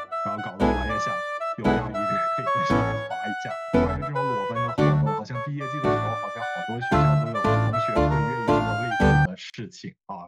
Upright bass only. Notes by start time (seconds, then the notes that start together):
0.62 B1
1.65 B1
2.70 A1
3.74 E1
4.79 D2
5.84 A1
6.93 D2
7.45 A1
7.97 D2
8.49 A1
9.01 D2